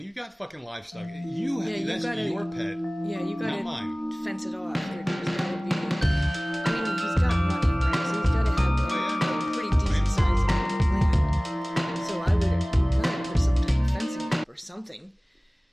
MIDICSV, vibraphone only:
0, 0, Header, 1, 2, 480
1, 0, Start_track
1, 0, Tempo, 638298
1, 691, Time_signature, 4, 2, 24, 8
1, 10863, End_track
2, 0, Start_track
2, 0, Title_t, "Vibraphone"
2, 0, Program_c, 0, 11
2, 692, Note_on_c, 0, 53, 80
2, 820, Control_c, 0, 64, 127
2, 932, Note_on_c, 0, 64, 77
2, 1649, Note_off_c, 0, 53, 0
2, 1658, Note_on_c, 0, 53, 67
2, 1883, Note_off_c, 0, 64, 0
2, 1892, Note_on_c, 0, 64, 75
2, 2126, Note_off_c, 0, 53, 0
2, 2135, Note_on_c, 0, 53, 87
2, 2372, Note_on_c, 0, 62, 75
2, 2611, Note_off_c, 0, 64, 0
2, 2612, Note_off_c, 0, 62, 0
2, 2613, Note_off_c, 0, 53, 0
2, 2614, Note_on_c, 0, 58, 76
2, 2620, Control_c, 0, 64, 0
2, 2738, Control_c, 0, 64, 127
2, 2855, Note_on_c, 0, 63, 75
2, 3573, Note_off_c, 0, 58, 0
2, 3573, Note_off_c, 0, 63, 0
2, 3575, Note_on_c, 0, 55, 68
2, 3580, Control_c, 0, 64, 0
2, 3716, Control_c, 0, 64, 127
2, 3809, Note_on_c, 0, 65, 77
2, 4045, Note_off_c, 0, 55, 0
2, 4054, Note_on_c, 0, 55, 89
2, 4289, Note_on_c, 0, 58, 74
2, 4530, Note_off_c, 0, 58, 0
2, 4530, Note_off_c, 0, 65, 0
2, 4533, Note_off_c, 0, 55, 0
2, 4535, Note_on_c, 0, 53, 89
2, 4539, Control_c, 0, 64, 0
2, 4673, Control_c, 0, 64, 127
2, 4775, Note_on_c, 0, 64, 81
2, 5489, Note_off_c, 0, 53, 0
2, 5498, Note_on_c, 0, 53, 74
2, 5722, Note_off_c, 0, 64, 0
2, 5731, Note_on_c, 0, 64, 79
2, 5966, Note_off_c, 0, 53, 0
2, 5975, Note_on_c, 0, 53, 91
2, 6212, Note_on_c, 0, 62, 81
2, 6451, Note_off_c, 0, 64, 0
2, 6452, Note_off_c, 0, 62, 0
2, 6453, Note_off_c, 0, 53, 0
2, 6456, Note_on_c, 0, 58, 84
2, 6463, Control_c, 0, 64, 0
2, 6573, Control_c, 0, 64, 127
2, 6696, Note_on_c, 0, 63, 78
2, 7413, Note_off_c, 0, 58, 0
2, 7414, Note_off_c, 0, 63, 0
2, 7414, Note_on_c, 0, 55, 74
2, 7422, Control_c, 0, 64, 0
2, 7536, Control_c, 0, 64, 127
2, 7648, Note_on_c, 0, 65, 81
2, 7885, Note_off_c, 0, 55, 0
2, 7894, Note_on_c, 0, 55, 92
2, 8127, Note_on_c, 0, 58, 81
2, 8369, Note_off_c, 0, 58, 0
2, 8370, Note_off_c, 0, 65, 0
2, 8372, Note_off_c, 0, 55, 0
2, 8372, Note_on_c, 0, 53, 86
2, 8381, Control_c, 0, 64, 0
2, 8505, Control_c, 0, 64, 127
2, 8613, Note_on_c, 0, 64, 82
2, 9329, Note_off_c, 0, 53, 0
2, 9338, Note_on_c, 0, 53, 75
2, 9564, Note_off_c, 0, 64, 0
2, 9573, Note_on_c, 0, 64, 81
2, 9807, Note_off_c, 0, 53, 0
2, 9816, Note_on_c, 0, 53, 92
2, 10054, Note_on_c, 0, 62, 79
2, 10292, Note_off_c, 0, 64, 0
2, 10293, Note_off_c, 0, 53, 0
2, 10293, Note_off_c, 0, 62, 0
2, 10295, Note_on_c, 0, 58, 80
2, 10300, Control_c, 0, 64, 0
2, 10429, Control_c, 0, 64, 127
2, 10536, Note_on_c, 0, 63, 76
2, 10863, Note_off_c, 0, 58, 0
2, 10863, Note_off_c, 0, 63, 0
2, 10863, End_track
0, 0, End_of_file